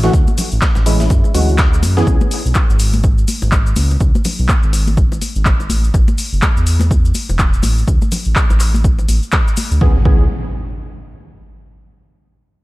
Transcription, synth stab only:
0.04 E3 A3 C#4 F#4
0.86 E3 G#3 C#4 E4
1.34 E3 G#3 C#4 F#4
1.97 E3 B3 C#4 G#4
9.81 E3 B3 C#4 G#4
10.05 E3 B3 C#4 G#4

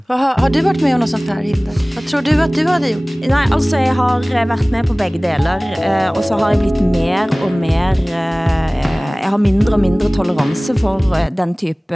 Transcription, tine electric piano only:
0.37 E3 B3 C#4
0.41 F#4 G#4
2.30 E3 B3 C#4 F#4 G4
2.39 G#4
3.44 F#2 A3 C#4
3.49 E4 G#4
5.39 G#5
5.61 F#5
5.77 D#4 B4 E5
6.15 E4 C#5
6.38 G#4 E5
6.51 B3 C#4 F#4
6.56 G#4
9.60 A3 C#4 E4
9.65 G#4

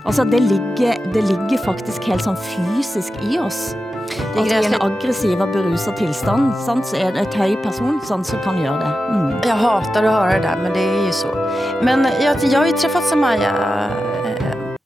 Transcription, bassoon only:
0.10 D3
1.63 B2
2.15 A2
4.19 G2
5.72 B2
6.24 C3
8.28 F2
9.81 A2
10.32 G2
12.36 G2
13.89 B2
14.41 C3

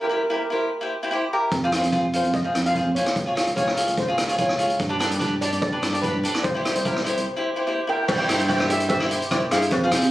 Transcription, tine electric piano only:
1.52 F2
1.83 F2
2.24 F2
2.55 F2
2.85 F2
2.96 D#2
3.16 C#2
3.47 C#2
3.88 C#2
4.18 C#2
4.50 C#2
4.59 C#2
4.80 G2
5.10 G2
5.52 G2
5.82 G2
6.14 G2
6.24 D2
6.45 C2
6.76 C2
7.17 C2
8.09 C2
8.29 G2
8.40 G2
9.31 C2
9.51 G2
9.71 F2
9.91 C3
10.03 C3

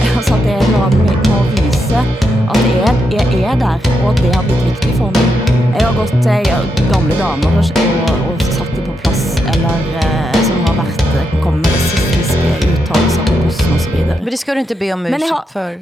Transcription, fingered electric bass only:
Already playing: B1
0.27 B1
0.60 B1
0.92 F#1
1.25 B1
1.57 D2
1.89 B1
2.22 A2
2.55 B1
2.87 B1
3.19 B1
3.52 B1
3.85 B1
4.49 B1
4.82 B1
5.15 B1
5.47 B2
5.80 F#1
6.13 B2
6.45 G1
6.77 B1
7.10 G1
7.43 E2
7.75 G1
8.08 G1
8.40 G1
8.72 G1
9.05 G1
9.69 G1
10.02 G1
10.34 G1
10.67 G2
10.99 D2
11.32 D#2
11.65 E1
11.97 G1
12.29 E1
12.62 D2
12.95 E1
13.27 E1
13.59 E1
13.93 E1

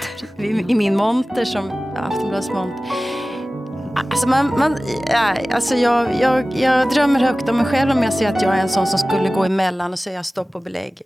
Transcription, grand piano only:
Already playing: F#2 D3 B3 F#4
0.38 D3 B3 F#4
0.85 E4 E5
1.30 B1 F#4 F#5
1.51 F#2
1.70 D3 G4 G5
1.92 B3
2.10 F#4 A4 A5
2.31 D4
2.49 F#4 B4 B5
2.71 B3
2.90 F#4 C#5 C#6
3.11 D4
3.32 B3
3.52 D3
3.72 F#2
3.92 D3
4.11 F#2 B4 B5
4.33 D3
4.51 C#2 A#4 A#5
4.73 C#3
4.92 E3
5.11 A#3
5.30 E4
5.49 A#3
5.68 E4 G#4 G#5
5.88 A#3
6.05 D2 F#4 F#5
6.26 D3
6.45 F#3
6.65 B3
6.83 D4 B4 B5
7.02 B3
7.19 F#3 C#4 C#5
7.40 D3
7.58 F#1 F#2 D4 D5
7.79 C#3
7.96 F#3 E4 E5
8.17 A3
8.35 C#4 F#4 F#5
8.55 A3
8.73 F#3 G4 G5
8.93 C#3
9.09 F#3 A4 A5
9.30 A3

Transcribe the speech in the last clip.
i, i min monter, som Aftonbladets monter. Alltså, man, man, ja, alltså jag, jag, jag drömmer högt om mig själv om jag ser att jag är en sån som skulle gå emellan och säga stopp och belägg.